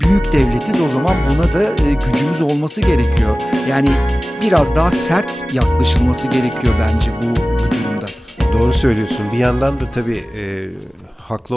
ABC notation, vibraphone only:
X:1
M:4/4
L:1/16
Q:"Swing 16ths" 1/4=86
K:Ebm
V:1 name="Vibraphone"
[Bb]2 [Aa]8 B3 z3 | [Bb]2 [Aa]8 [Bb]3 z3 | [Bb]2 [Aa]8 [Bb]3 z3 | [Bb]2 A8 [Bb]3 z3 |]